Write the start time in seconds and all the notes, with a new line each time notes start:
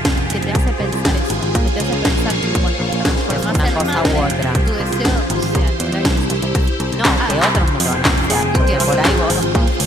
Already playing: F3 F4 G4 G#4 C5
0.05 F1, kick, snare, closed hi-hat
0.18 F1, closed hi-hat
0.30 F1, closed hi-hat
0.43 F1, closed hi-hat
0.55 C2, kick, closed hi-hat
0.68 closed hi-hat
0.80 C2
0.93 C2, closed hi-hat
1.05 G#1, kick, snare, closed hi-hat
1.18 closed hi-hat
1.30 G#1, closed hi-hat
1.43 G#1, closed hi-hat
1.55 A#2 A#3 C5 C#5, kick, closed hi-hat
1.68 closed hi-hat
1.80 C#2, closed hi-hat
1.93 C#2, closed hi-hat
2.05 A#1, kick, snare, closed hi-hat
2.17 A#1, closed hi-hat
2.30 A#1, closed hi-hat
2.43 A#1, closed hi-hat
2.55 A#1, kick, closed hi-hat
2.68 closed hi-hat
2.80 A#1
2.92 A#1, closed hi-hat
3.05 A#1, kick, snare, closed hi-hat
3.18 snare, closed hi-hat
3.30 A#1, closed hi-hat
3.42 A#1, closed hi-hat
3.55 F1 F3 G4 G#4, kick, closed hi-hat
3.68 snare, closed hi-hat
3.80 F2, closed hi-hat
3.92 F1, closed hi-hat
4.05 F1, kick, snare, closed hi-hat
4.17 F1, closed hi-hat
4.30 F1, closed hi-hat
4.42 F1, closed hi-hat
4.55 C2, kick, closed hi-hat
4.68 closed hi-hat
4.80 C2
4.92 C2, closed hi-hat
5.05 G#1, kick, snare, closed hi-hat
5.17 closed hi-hat
5.30 G#1, closed hi-hat
5.42 G#1, closed hi-hat
5.55 C2 E4 G4, kick, closed hi-hat
5.67 closed hi-hat
5.80 E2, closed hi-hat
5.92 E2, closed hi-hat
6.05 C2, kick, snare, closed hi-hat
6.17 C2, closed hi-hat
6.30 C2, closed hi-hat
6.42 C2, closed hi-hat
6.55 C2, kick, closed hi-hat
6.67 closed hi-hat
6.80 C2, closed hi-hat
6.92 C2, closed hi-hat
7.05 C2, kick, snare, clap, closed hi-hat
7.17 closed hi-hat
7.30 C2, closed hi-hat
7.42 C2, clap, closed hi-hat
7.55 F1 F3 F4 G#4 C5 G5, kick, closed hi-hat
7.68 closed hi-hat
7.80 F2, open hi-hat
7.92 F1, closed hi-hat
8.05 F1, kick, snare, clap, closed hi-hat
8.18 F1, closed hi-hat
8.30 F1 G#4, open hi-hat
8.42 F1, closed hi-hat
8.55 C2 C5, kick, closed hi-hat
8.68 closed hi-hat
8.80 C2 C5, open hi-hat
8.92 C2, closed hi-hat
9.05 G#1 G#4, kick, snare, clap, closed hi-hat
9.18 closed hi-hat
9.30 G#1, open hi-hat
9.42 G#1, closed hi-hat
9.55 A#2 A#3 G#4 C#5, kick, closed hi-hat
9.67 closed hi-hat
9.80 C#2, open hi-hat